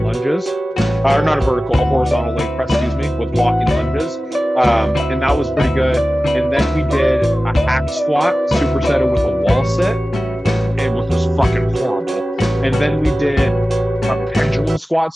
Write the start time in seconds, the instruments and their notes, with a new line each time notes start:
Already playing: fingered electric bass A1, tonewheel organ F#4 G4 B4 C#5
0.13 tine electric piano F#4 G4 B4 C#5, closed hi-hat
0.46 tine electric piano F#4 G4 B4 C#5, closed hi-hat
0.76 fingered electric bass A1, clean electric guitar G3 C#4 F#4, tine electric piano F#4 G4 B4 C#5, snare, closed hi-hat
1.08 clean electric guitar A2 G3 C#4 F#4, tine electric piano F#4 G4 B4 C#5 A5, closed hi-hat
1.24 tine electric piano G5
1.40 tine electric piano F#4 G4 B4 C#5 E5, kick, closed hi-hat
1.72 fingered electric bass D2, clean electric guitar D3 C4 F#4 B4, tonewheel organ C4 E4 F#4 B4, tine electric piano E4 F#4 B4 C5, kick, closed hi-hat
1.79 clean electric guitar F#5
2.04 tine electric piano E4 F#4 B4 D5, closed hi-hat
2.11 clean electric guitar E5
2.37 clean electric guitar D3 C4 F#4 B4, tine electric piano E4 F#4 B4 C5, closed hi-hat
2.69 fingered electric bass D2, clean electric guitar C4 F#4 B4, tine electric piano E4 F#4 B4 D5, snare, closed hi-hat
2.75 clean electric guitar E5
3.01 tine electric piano E4 F#4 B4 C5, closed hi-hat
3.33 fingered electric bass A1, tine electric piano E4 F#4 B4 C5, closed hi-hat
3.39 clean electric guitar F#5
3.66 fingered electric bass D2, clean electric guitar D3 C4 F#4 B4, tine electric piano E4 F#4 B4 C5, kick, snare, closed hi-hat
3.71 clean electric guitar E5
3.98 tine electric piano E4 F#4 B4 C5, closed hi-hat
4.31 tine electric piano E4 F#4 B4 C5, closed hi-hat
4.35 clean electric guitar D5
4.63 fingered electric bass D2, clean electric guitar C4 F#4 B4, tine electric piano E4 F#4 B4 C5, snare, closed hi-hat
4.68 clean electric guitar D5
4.95 clean electric guitar D3 C4 F#4 B4, tine electric piano E4 F#4 B4 C5, closed hi-hat
5.00 clean electric guitar E5
5.27 tine electric piano E4 F#4 B4 C5, kick, closed hi-hat
5.57 fingered electric bass D2, clean electric guitar D3 C4 F#4 B4 D#5, tonewheel organ C4 E4 F#4 B4, tine electric piano E4 F#4 B4 C5, kick
5.61 clean electric guitar E5, closed hi-hat
5.92 tine electric piano E4 F#4 B4 C5, closed hi-hat
5.97 clean electric guitar D5
6.24 clean electric guitar D3 C4 F#4 B4, tine electric piano E4 F#4 B4 D5, closed hi-hat
6.57 fingered electric bass D2, clean electric guitar C4 F#4 B4, tine electric piano E4 F#4 B4 C5, snare, closed hi-hat
6.61 clean electric guitar E5
6.89 tine electric piano E4 F#4 B4 D5, closed hi-hat
6.93 clean electric guitar D5
7.22 fingered electric bass A1, tine electric piano E4 F#4 B4 C5, closed hi-hat
7.38 clean electric guitar C5
7.54 fingered electric bass D2, clean electric guitar D3 C4 F#4 B4 E5, tine electric piano E4 F#4 B4 C5, kick, closed hi-hat
7.87 tine electric piano E4 F#4 B4 D5, closed hi-hat
8.01 clean electric guitar D5
8.16 tine electric piano E4 F#4 B4, clean electric guitar C#5
8.20 tine electric piano C5, clean electric guitar D5, closed hi-hat
8.51 fingered electric bass D2, clean electric guitar C4 F#4 B4, tine electric piano E4 F#4 B4 C5, snare, closed hi-hat
8.56 clean electric guitar E5
8.82 clean electric guitar D3 C4 F#4 B4, tine electric piano E4 F#4 B4 C5, closed hi-hat
8.87 clean electric guitar D5
9.15 tine electric piano E4 F#4 B4 D5, kick, closed hi-hat
9.47 fingered electric bass A1, clean electric guitar A2 G3 C#4 F#4 C#5, tonewheel organ C#4 F#4 G4 B4, tine electric piano F#4 G4 B4 C#5, kick, closed hi-hat
9.81 tine electric piano F#4 G4 B4 C#5, closed hi-hat
10.13 clean electric guitar A2 G3 C#4 F#4, tine electric piano F#4 G4 B4 E5, closed hi-hat
10.45 fingered electric bass A1, clean electric guitar G3 C#4 F#4, tine electric piano F#4 G4 B4 C#5, snare, closed hi-hat
10.74 tine electric piano F#4 G4, clean electric guitar B4
10.78 tine electric piano B4 C#5, closed hi-hat
11.09 fingered electric bass E2, tine electric piano F#4 G4 B4 C#5, closed hi-hat
11.42 fingered electric bass A1, clean electric guitar A2 G3 C#4 F#4, tine electric piano F#4 G4 B4 E5, kick, snare, closed hi-hat
11.74 tine electric piano F#4 G4 B4 C#5, closed hi-hat
12.07 tine electric piano F#4 G4 B4 C#5, closed hi-hat
12.39 fingered electric bass A1, clean electric guitar G3 C#4 F#4, tine electric piano F#4 G4 B4 C#5, snare, closed hi-hat
12.72 clean electric guitar A2 G3 C#4 F#4, tine electric piano F#4 G4 B4 C#5, closed hi-hat
13.05 tine electric piano F#4 G4 B4 C#5, kick, closed hi-hat
13.35 fingered electric bass A1, clean electric guitar A2 G3 C#4 F#4, tonewheel organ F#4 G4 B4 C#5, tine electric piano F#4 G4 B4 C#5, kick, closed hi-hat
13.70 tine electric piano F#4 G4 B4 C#5, closed hi-hat
14.02 clean electric guitar A2 G3 C#4 F#4, tine electric piano F#4 G4 B4 C#5, closed hi-hat
14.34 fingered electric bass A1, clean electric guitar G3 C#4 F#4, tine electric piano F#4 G4 B4 E5, snare, closed hi-hat
14.67 tine electric piano F#4 G4 B4 E5, closed hi-hat